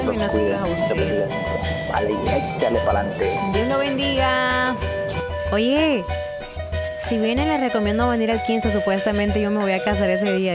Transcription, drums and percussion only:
0.00 bombo low
0.16 bombo low
0.33 bombo low
0.65 bombo rim, bombo low
0.97 bombo low
1.46 bombo low
1.62 bombo low
1.94 bombo rim, bombo low
2.26 bombo low
2.74 bombo low
2.90 bombo low
3.22 bombo rim, bombo low
3.53 bombo low
4.02 bombo low
4.18 bombo low
4.50 bombo rim, bombo low
4.81 bombo low
5.13 bombo low
5.28 bombo low
5.45 bombo low
5.76 bombo rim, bombo low
6.08 bombo low
6.56 bombo low
6.72 bombo low
7.04 bombo rim, bombo low
7.36 bombo low
7.84 bombo low
8.00 bombo low
8.32 bombo rim, bombo low
8.64 bombo low
9.12 bombo low
9.28 bombo low
9.60 bombo rim
9.91 bombo low

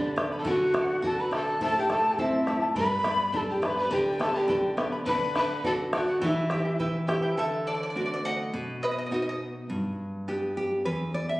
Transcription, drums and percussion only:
0.18 bombo rim, bombo low
0.45 bombo low
0.74 bombo rim, bombo low
1.04 bombo low
1.33 bombo rim, bombo low
1.61 bombo low
1.90 bombo rim, bombo low
2.18 bombo low
2.47 bombo rim, bombo low
2.75 bombo low
3.04 bombo rim, bombo low
3.34 bombo low
3.63 bombo rim, bombo low
3.92 bombo low
4.21 bombo rim, bombo low
4.49 bombo low
4.78 bombo rim, bombo low
5.07 bombo low
5.35 bombo rim, bombo low
5.64 bombo low
5.93 bombo rim, bombo low
6.22 bombo low
6.50 bombo rim, bombo low
6.80 bombo low
7.09 bombo rim, bombo low

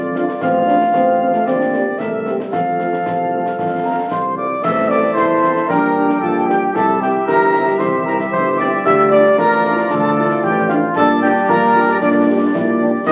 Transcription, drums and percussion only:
0.15 snare
0.29 snare
0.41 concert bass drum, snare, crash
0.68 snare
0.81 snare
0.94 concert bass drum, snare
1.34 snare
1.47 concert bass drum, snare
1.60 snare
1.73 snare
2.00 concert bass drum, snare
2.26 snare
2.40 snare
2.53 concert bass drum, snare
2.80 snare
2.93 snare
3.06 concert bass drum, snare
3.46 snare
3.59 concert bass drum, snare
4.11 concert bass drum, snare
4.64 concert bass drum, snare, crash
4.91 snare
5.17 concert bass drum, snare
5.44 snare
5.57 snare
5.70 concert bass drum, snare
6.10 snare
6.23 concert bass drum
6.50 snare
6.76 concert bass drum, snare
7.02 snare
7.28 concert bass drum, snare
7.54 snare
7.68 snare
7.80 concert bass drum, snare
8.20 snare
8.33 concert bass drum
8.60 snare
8.86 concert bass drum, snare, crash
9.12 snare
9.38 concert bass drum, snare
9.65 snare
9.77 snare
9.90 concert bass drum, snare
10.30 snare
10.43 concert bass drum
10.70 snare
10.96 concert bass drum, snare
11.23 snare
11.49 concert bass drum, snare
11.76 snare
11.89 snare
12.02 concert bass drum, snare
12.55 concert bass drum, snare
13.07 concert bass drum, snare, crash

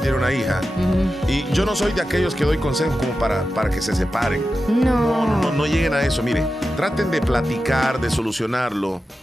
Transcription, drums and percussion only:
0.02 kick
0.47 mid tom
0.62 snare
0.93 kick
1.23 kick
1.52 kick
1.82 snare
2.42 kick
2.87 mid tom
3.02 snare
3.63 kick
3.92 kick
4.22 snare
4.82 kick
5.27 mid tom
5.42 snare
5.73 kick
6.03 kick
6.32 kick
6.62 snare
7.22 kick
7.83 snare
8.13 kick

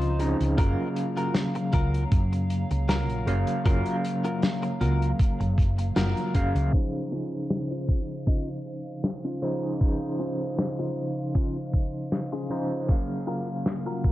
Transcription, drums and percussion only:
0.01 closed hi-hat
0.20 closed hi-hat
0.40 closed hi-hat
0.58 kick, closed hi-hat
0.96 closed hi-hat
1.17 closed hi-hat
1.35 snare, closed hi-hat
1.55 closed hi-hat
1.73 kick, closed hi-hat
1.94 closed hi-hat
2.12 kick, closed hi-hat
2.33 closed hi-hat
2.50 closed hi-hat
2.71 closed hi-hat
2.89 snare, closed hi-hat
3.10 closed hi-hat
3.27 closed hi-hat
3.47 closed hi-hat
3.66 kick, closed hi-hat
3.86 closed hi-hat
4.05 closed hi-hat
4.25 closed hi-hat
4.42 snare, closed hi-hat
4.63 closed hi-hat
4.81 closed hi-hat
5.02 closed hi-hat
5.19 kick, closed hi-hat
5.41 closed hi-hat
5.58 kick, closed hi-hat
5.78 closed hi-hat
5.96 snare, closed hi-hat
6.17 closed hi-hat
6.35 kick, closed hi-hat
6.56 closed hi-hat
6.73 kick
7.50 snare
7.89 kick
8.27 kick
9.04 snare
9.81 kick
10.59 snare
11.35 kick
11.73 kick
12.12 snare
12.89 kick
13.66 snare
14.04 kick

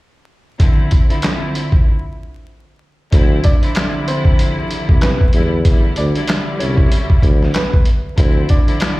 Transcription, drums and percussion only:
0.60 kick, closed hi-hat
0.91 kick, closed hi-hat
1.10 closed hi-hat
1.22 snare, clap, closed hi-hat
1.55 closed hi-hat
1.72 kick
3.12 kick, closed hi-hat
3.44 kick, closed hi-hat
3.63 closed hi-hat
3.75 snare, clap, closed hi-hat
4.08 closed hi-hat
4.25 kick
4.39 closed hi-hat
4.71 closed hi-hat
4.89 kick
5.01 snare, clap, closed hi-hat
5.21 kick
5.33 closed hi-hat
5.65 kick, closed hi-hat
5.96 closed hi-hat
6.15 closed hi-hat
6.28 snare, clap, closed hi-hat
6.60 closed hi-hat
6.78 kick
6.92 closed hi-hat
7.10 kick
7.22 kick, closed hi-hat
7.43 snare
7.54 snare, clap, closed hi-hat
7.73 kick
7.85 closed hi-hat
8.18 kick, closed hi-hat
8.49 kick, closed hi-hat
8.68 closed hi-hat
8.80 snare, clap, closed hi-hat

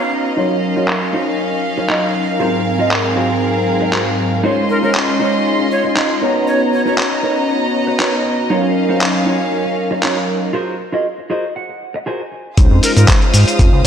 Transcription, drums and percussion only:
0.88 clap
1.90 clap
2.91 clap
3.93 clap
4.95 clap
5.97 clap
6.98 clap
8.00 clap
9.01 clap
10.03 clap
12.57 kick, closed hi-hat, shaker
12.83 open hi-hat, shaker
12.97 closed hi-hat, shaker
13.08 kick, clap, closed hi-hat, shaker
13.22 closed hi-hat
13.34 open hi-hat, shaker
13.48 closed hi-hat, shaker
13.59 kick, closed hi-hat, shaker

